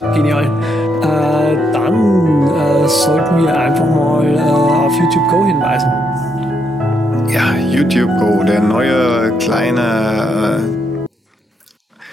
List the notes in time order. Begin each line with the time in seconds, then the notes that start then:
Already playing: E4 B4 D#5
0.03 A2 D5
0.34 A3
0.62 E4 B4
0.92 C4
1.22 E4 A4
1.38 G4
1.57 C4 F#4
1.93 G2 B4
2.26 A3 A4
2.42 C#5
2.55 E4 B4
2.71 C#5
2.84 D4 D5
3.01 F#5
3.17 C2 E5
3.44 D4 E4 F#5
3.75 B1
4.08 A3
4.38 E4 A5
4.53 C#6
4.67 A4 B5
4.98 E4 A5
5.30 C#4 G#5
5.61 C#2 F#5
5.91 G#3
6.22 E4
6.50 G#4
6.80 A2 E5
7.12 B3 C#4
7.43 F#2 G#5
7.76 G#3
8.08 E4 F#5
8.40 G#4 E5
8.75 E4 D#5
9.09 A#3
9.29 B4
9.48 C#2 C#5
9.86 G#3
10.22 E4
10.61 G#4
10.97 E4